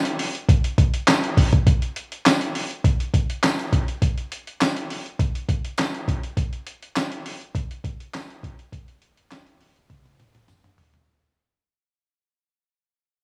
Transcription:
0.05 closed hi-hat medium
0.19 open hi-hat medium
0.35 closed hi-hat medium
0.49 kick loud
0.49 closed hi-hat loud
0.64 closed hi-hat medium
0.78 kick loud
0.78 closed hi-hat medium
0.94 closed hi-hat medium
1.07 snare loud
1.07 clap loud
1.07 closed hi-hat medium
1.07 tambourine medium
1.24 closed hi-hat medium
1.37 kick loud
1.37 open hi-hat medium
1.53 kick medium
1.53 closed hi-hat medium
1.67 kick loud
1.67 closed hi-hat medium
1.82 closed hi-hat soft
1.96 closed hi-hat medium
2.12 closed hi-hat medium
2.26 snare loud
2.26 clap medium
2.26 closed hi-hat medium
2.26 tambourine medium
2.41 closed hi-hat medium
2.55 open hi-hat medium
2.71 closed hi-hat medium
2.84 kick loud
2.84 closed hi-hat medium
3.00 closed hi-hat medium
3.14 kick medium
3.14 closed hi-hat medium
3.30 closed hi-hat medium
3.43 snare loud
3.43 clap medium
3.43 closed hi-hat medium
3.43 tambourine medium
3.59 closed hi-hat medium
3.73 kick loud
3.73 closed hi-hat medium
3.88 closed hi-hat medium
4.02 kick loud
4.02 closed hi-hat medium
4.18 closed hi-hat soft
4.32 closed hi-hat medium
4.47 closed hi-hat medium
4.61 snare loud
4.61 clap medium
4.61 closed hi-hat medium
4.61 tambourine medium
4.77 closed hi-hat medium
4.90 open hi-hat medium
5.06 closed hi-hat medium
5.19 kick loud
5.19 closed hi-hat loud
5.35 closed hi-hat medium
5.49 kick medium
5.49 closed hi-hat medium
5.65 closed hi-hat medium
5.78 snare loud
5.78 clap medium
5.78 closed hi-hat medium
5.78 tambourine medium
5.94 closed hi-hat soft
6.08 kick loud
6.08 closed hi-hat medium
6.23 closed hi-hat medium
6.37 kick loud
6.37 closed hi-hat medium
6.53 closed hi-hat soft
6.67 closed hi-hat medium
6.83 closed hi-hat medium
6.96 snare loud
6.96 clap medium
6.96 closed hi-hat medium
6.96 tambourine loud
7.12 closed hi-hat medium
7.26 open hi-hat medium
7.41 closed hi-hat medium
7.55 kick loud
7.55 closed hi-hat loud
7.71 closed hi-hat medium
7.84 kick medium
7.84 closed hi-hat medium
8.00 closed hi-hat medium
8.13 snare loud
8.13 clap medium
8.13 closed hi-hat medium
8.13 tambourine medium
8.30 closed hi-hat soft
8.43 kick loud
8.43 closed hi-hat medium
8.59 closed hi-hat medium
8.72 kick loud
8.72 closed hi-hat medium
8.88 closed hi-hat soft
9.02 closed hi-hat medium
9.17 closed hi-hat medium
9.31 snare loud
9.31 clap medium
9.31 closed hi-hat medium
9.31 tambourine medium
9.47 closed hi-hat medium
9.61 open hi-hat medium
9.76 closed hi-hat medium
9.90 kick loud
9.90 closed hi-hat medium
9.90 high tom medium
10.05 closed hi-hat medium
10.05 high tom medium
10.20 closed hi-hat medium
10.20 mid tom medium
10.35 closed hi-hat medium
10.35 mid tom medium
10.48 closed hi-hat medium
10.48 mid tom medium
10.48 tambourine medium
10.64 closed hi-hat medium
10.64 mid tom medium
10.78 floor tom loud
10.78 open hi-hat medium
10.94 closed hi-hat medium
10.94 floor tom medium

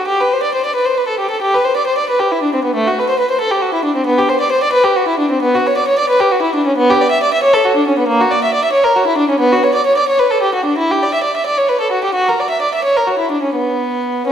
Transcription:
0.08 0.19 G4 medium
0.20 0.31 B4 soft
0.33 0.43 C5 soft
0.43 0.54 D5 soft
0.54 0.65 C5 soft
0.65 0.76 D5 soft
0.75 0.87 B4 medium
0.85 0.97 C5 soft
0.98 1.09 B4 soft
1.08 1.19 A4 soft
1.19 1.31 G4 soft
1.31 1.42 A4 soft
1.42 1.53 G4 medium
1.54 1.65 B4 soft
1.65 1.76 C5 soft
1.77 1.87 D5 soft
1.87 1.97 C5 medium
1.98 2.09 D5 soft
2.09 2.20 B4 medium
2.20 2.31 G4 soft
2.32 2.42 E4 soft
2.43 2.53 D4 soft
2.54 2.64 C4 soft
2.64 2.75 B3 soft
2.75 2.85 A3 medium
2.88 2.97 F#4 soft
2.99 3.09 B4 medium
3.09 3.19 C5 soft
3.19 3.30 B4 medium
3.31 3.41 C5 soft
3.41 3.51 A4 medium
3.51 3.62 G4 soft
3.62 3.73 F#4 soft
3.74 3.85 E4 soft
3.85 3.95 D4 soft
3.96 4.07 C4 soft
4.06 4.17 B3 medium
4.18 4.29 G4 medium
4.29 4.41 C5 soft
4.41 4.51 D5 medium
4.52 4.63 C5 medium
4.63 4.74 D5 medium
4.73 4.84 B4 medium
4.84 4.96 G4 soft
4.96 5.07 F#4 medium
5.08 5.19 E4 soft
5.19 5.31 D4 soft
5.31 5.42 C4 medium
5.42 5.54 B3 medium
5.55 5.66 F#4 medium
5.67 5.77 C#5 medium
5.77 5.88 D5 soft
5.88 5.99 C#5 medium
5.99 6.10 D5 medium
6.09 6.20 B4 medium
6.21 6.32 G4 medium
6.32 6.43 F#4 soft
6.42 6.54 E4 soft
6.55 6.66 D4 soft
6.66 6.77 C#4 soft
6.78 6.88 B3 medium
6.90 7.00 G4 medium
7.01 7.11 D5 medium
7.11 7.21 E5 medium
7.23 7.33 D5 medium
7.34 7.44 E5 medium
7.43 7.54 C#5 medium
7.54 7.65 A4 soft
7.65 7.77 F#4 medium
7.76 7.87 D4 soft
7.88 7.98 C#4 soft
7.99 8.09 B3 soft
8.08 8.20 A#3 medium
8.21 8.32 F#4 soft
8.31 8.42 D5 medium
8.44 8.54 E5 soft
8.54 8.64 D5 medium
8.65 8.75 E5 medium
8.73 8.85 C#5 medium
8.84 8.96 A#4 medium
8.96 9.07 F#4 medium
9.07 9.19 E4 medium
9.18 9.29 D4 medium
9.30 9.41 C#4 medium
9.40 9.51 B3 medium
9.53 9.64 F#4 medium
9.64 9.75 C#5 medium
9.74 9.85 D5 medium
9.86 9.97 C#5 medium
9.97 10.08 D5 medium
10.08 10.19 C#5 medium
10.19 10.30 B4 medium
10.31 10.42 A4 medium
10.42 10.54 G4 medium
10.55 10.66 F#4 soft
10.66 10.78 D4 soft
10.78 10.90 E4 medium
10.92 11.02 G4 medium
11.03 11.14 D5 medium
11.14 11.25 E5 soft
11.24 11.35 D5 soft
11.37 11.47 E5 medium
11.46 11.58 D5 medium
11.57 11.69 C#5 medium
11.69 11.80 B4 soft
11.81 11.92 A4 soft
11.92 12.03 F#4 soft
12.04 12.15 G4 soft
12.14 12.26 F#4 medium
12.28 12.39 A#4 soft
12.40 12.50 D5 soft
12.50 12.61 E5 soft
12.62 12.72 D5 soft
12.75 12.85 E5 soft
12.84 12.95 C#5 medium
12.97 13.08 A#4 soft
13.07 13.19 F#4 soft
13.19 13.30 E4 soft
13.32 13.43 D4 soft
13.42 13.54 C#4 soft
13.56 14.26 B3 soft
14.27 14.31 C#4 soft

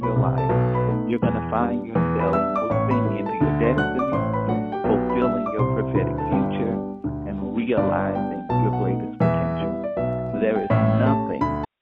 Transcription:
0.03 0.36 B4 medium
0.03 0.38 B5 medium
0.16 0.44 C2 medium
0.16 0.44 C3 medium
0.38 0.72 A4 medium
0.38 0.74 A5 medium
0.49 0.81 B1 medium
0.49 0.81 B2 medium
0.75 1.43 B4 medium
0.75 1.47 B5 medium
0.88 1.08 A3 medium
0.88 1.08 B3 soft
0.88 1.08 D#4 soft
1.22 1.54 E2 medium
1.22 1.54 E3 medium
1.60 1.80 G3 soft
1.60 1.80 B3 soft
1.60 1.80 D4 soft
1.95 2.26 E2 medium
1.95 2.26 E3 medium
2.20 2.33 B4 medium
2.20 2.33 B5 medium
2.32 2.52 G3 soft
2.32 2.52 B3 medium
2.32 2.53 D4 medium
2.32 2.54 E5 medium
2.32 2.55 E6 loud
2.56 2.69 D5 medium
2.56 2.69 D6 loud
2.70 3.00 A1 medium
2.70 3.01 A2 medium
2.70 2.91 C#5 medium
2.70 2.93 C#6 medium
2.91 3.26 B4 medium
2.91 3.27 B5 medium
3.05 3.25 G3 soft
3.05 3.25 A3 soft
3.05 3.25 E4 medium
3.26 3.41 A4 medium
3.26 3.40 A5 medium
3.40 3.72 D2 medium
3.40 3.72 D3 medium
3.64 3.77 C5 medium
3.64 3.77 C6 medium
3.76 3.97 F#3 soft
3.76 3.97 A3 medium
3.76 3.97 D4 soft
3.76 3.99 F#5 medium
3.76 4.00 F#6 loud
3.99 4.13 D5 medium
3.99 4.13 D6 medium
4.12 4.44 A1 medium
4.12 4.44 A2 medium
4.12 4.35 C5 medium
4.12 4.36 C6 medium
4.33 4.48 B4 medium
4.33 4.49 B5 medium
4.48 4.68 F#3 soft
4.48 4.69 A3 soft
4.48 4.69 D4 soft
4.48 4.71 F#4 medium
4.48 4.72 F#5 medium
4.72 5.07 G4 medium
4.72 5.09 G5 medium
4.84 5.16 B1 medium
4.84 5.17 B2 medium
5.10 5.22 B4 medium
5.10 5.23 B5 medium
5.21 5.42 G3 soft
5.21 5.42 D4 soft
5.21 5.44 E5 medium
5.21 5.45 E6 medium
5.46 5.59 D5 soft
5.46 5.60 D6 medium
5.58 5.89 C2 medium
5.58 5.90 C3 medium
5.58 5.79 G3 soft
5.58 5.79 C4 soft
5.58 5.80 E4 soft
5.58 5.93 C5 medium
5.58 5.96 C6 medium
5.94 6.26 D2 medium
5.94 6.26 D3 medium
5.94 6.14 F#3 soft
5.94 6.16 C4 soft
5.94 6.16 E4 soft
5.94 6.17 B4 soft
5.94 6.18 B5 medium
6.18 6.32 A4 medium
6.18 6.32 A5 medium
6.31 6.63 G1 medium
6.31 6.62 G2 medium
6.31 7.61 G4 medium
6.31 7.64 G5 medium
6.68 6.88 G3 soft
6.68 6.88 B3 soft
6.68 6.89 D4 soft
7.04 7.36 D2 soft
7.04 7.35 D3 medium
7.42 7.62 G3 soft
7.42 7.62 B3 soft
7.42 7.62 D4 soft
7.77 8.08 G1 medium
7.77 8.09 G2 medium
7.77 8.14 D5 medium
8.15 8.36 G3 soft
8.15 8.35 B3 soft
8.15 8.36 D4 soft
8.15 8.51 G5 medium
8.49 8.81 B1 medium
8.49 8.81 B2 medium
8.49 8.73 A5 medium
8.73 9.23 F#5 medium
8.86 9.06 A3 soft
8.86 9.07 B3 soft
8.86 9.08 D#4 soft
9.20 9.53 E2 medium
9.20 9.52 E3 medium
9.20 9.81 E5 loud
9.60 9.80 G3 soft
9.60 9.81 B3 soft
9.60 9.81 E4 medium
9.84 9.97 D5 medium
9.97 10.27 B1 medium
9.97 10.27 B2 medium
9.97 10.55 E5 medium
10.33 10.53 G3 soft
10.33 10.53 B3 soft
10.33 10.53 E4 soft
10.55 10.69 G5 medium
10.70 11.00 A1 medium
10.70 11.00 A2 loud
10.70 11.06 E5 loud
11.05 11.25 A3 soft
11.05 11.26 C#4 medium
11.05 11.27 G4 soft
11.05 11.42 A5 medium
11.41 11.65 D2 medium
11.41 11.65 D3 medium
11.41 11.64 B5 loud

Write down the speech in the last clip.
your life, you're going to find yourself moving into your destiny, fulfilling your prophetic future, and realizing your greatest potential. There is nothing